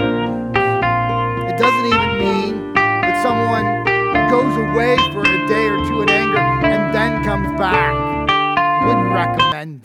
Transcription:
Already playing: nylon-string guitar F3 C4 F4, upright piano A#3, clean electric guitar A#4
0.00 upright bass A#1, nylon-string guitar A#2, upright piano D4 F4 C5
0.26 nylon-string guitar C4
0.54 upright bass A1, nylon-string guitar F4, clean electric guitar G4
0.81 upright bass A#1, nylon-string guitar C4, clean electric guitar F4
1.09 nylon-string guitar A#4
1.37 upright bass A#1, nylon-string guitar F4
1.63 nylon-string guitar A#4, clean electric guitar C5
1.92 upright bass F1, nylon-string guitar F4, clean electric guitar A#4
2.18 upright bass G1, nylon-string guitar G3, upright piano A#3 F4 G4
2.22 upright piano D5
2.30 clean electric guitar A4
2.48 nylon-string guitar D4
2.75 upright bass A1, nylon-string guitar F4, clean electric guitar G4
3.02 upright bass G1, nylon-string guitar D4, clean electric guitar F4
3.29 upright bass A1, nylon-string guitar A#4
3.57 upright bass A#1, nylon-string guitar F4
3.85 clean electric guitar G4, nylon-string guitar A#4
4.11 upright bass D2, nylon-string guitar D3, upright piano D4 F4 A4, clean electric guitar F4
4.16 upright piano E5
4.41 nylon-string guitar D3
4.68 nylon-string guitar D4
4.96 upright bass E2, nylon-string guitar E4, clean electric guitar C5
5.22 upright bass D2, nylon-string guitar D4, clean electric guitar C5
5.51 nylon-string guitar A4
5.78 upright bass E2, nylon-string guitar E4
6.06 clean electric guitar G4, nylon-string guitar A4
6.34 upright bass C2, nylon-string guitar E4, clean electric guitar F4
6.59 upright bass D2, nylon-string guitar D3, upright piano D4 E4 A4
6.63 clean electric guitar E4, upright piano E5
6.88 nylon-string guitar D4
7.16 upright bass C2, nylon-string guitar E4
7.44 upright bass D2, nylon-string guitar D4
7.71 upright bass C2, clean electric guitar D4, nylon-string guitar A4
7.99 nylon-string guitar E4, muted upright bass stroke
8.12 upright bass D2
8.29 clean electric guitar G4
8.57 clean electric guitar F4
8.80 upright bass A#1, nylon-string guitar A#2, upright piano C4 D4 F4 A#4
8.84 upright piano D5
9.10 nylon-string guitar C4
9.37 upright bass A1, nylon-string guitar F4, clean electric guitar C5

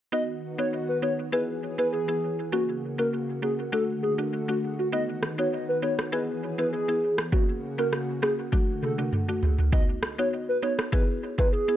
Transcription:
0.12 analog synth pad D#3 B3 F#4, synth pluck B3 D#4 F#4, soft synth lead D#5
0.58 synth pluck B3 D#4 F#4, soft synth lead C#5
0.89 soft synth lead B4
1.02 synth pluck B3 D#4 F#4, soft synth lead C#5
1.32 analog synth pad E3 B3 G#4, synth pluck B3 E4 G#4, soft synth lead B4
1.78 synth pluck B3 E4 G#4, soft synth lead B4
1.93 soft synth lead G#4
2.08 synth pluck B3 E4 G#4
2.52 analog synth pad C#3 A#3 F#4, synth pluck A#3 C#4 F#4, soft synth lead F#4
2.98 synth pluck A#3 C#4 F#4, soft synth lead A#4
3.42 synth pluck A#3 C#4 F#4, soft synth lead G#4
3.72 analog synth pad D3 A3, synth pluck A3 D4 F#4, soft synth lead A4
4.03 soft synth lead G#4
4.18 synth pluck A3 D4 F#4
4.48 synth pluck A3 D4 F#4, soft synth lead F#4
4.79 soft synth lead F#4
4.92 analog synth pad D#3 B3, synth pluck B3 D#4 F#4, soft synth lead D#5
5.23 cross-stick
5.38 synth pluck B3 D#4 F#4, soft synth lead C#5
5.69 soft synth lead B4
5.82 synth pluck B3 D#4 F#4, soft synth lead C#5
5.99 cross-stick
6.12 analog synth pad E3 G#4, synth pluck B3 E4 G#4, soft synth lead B4
6.58 synth pluck B3 E4 G#4, soft synth lead B4
6.73 soft synth lead G#4
6.88 synth pluck B3 E4 G#4
7.18 cross-stick
7.32 analog synth pad C#3 A#3 F#4, synth pluck A#3 C#4 F#4, soft synth lead F#4, kick
7.78 synth pluck A#3 C#4 F#4, soft synth lead A#4
7.93 cross-stick
8.22 synth pluck A#3 C#4 F#4, soft synth lead G#4, cross-stick
8.52 analog synth pad D3 A3 F#4, synth pluck A3 D4 F#4, kick, high tom
8.83 soft synth lead A4, mid tom
8.98 synth pluck A3 D4 F#4, mid tom
9.13 mid tom
9.28 synth pluck A3 D4 F#4
9.43 floor tom
9.59 floor tom
9.72 synth pluck B3 D#4 F#4, soft synth lead D#5, kick
10.03 cross-stick
10.18 synth pluck B3 D#4 F#4, soft synth lead C#5
10.49 soft synth lead B4
10.62 synth pluck B3 D#4 F#4, soft synth lead C#5
10.79 cross-stick
10.92 synth pluck B3 E4 G#4, soft synth lead B4, kick
11.38 synth pluck B3 E4 G#4, soft synth lead B4, kick
11.53 soft synth lead G#4
11.68 synth pluck B3 E4 G#4

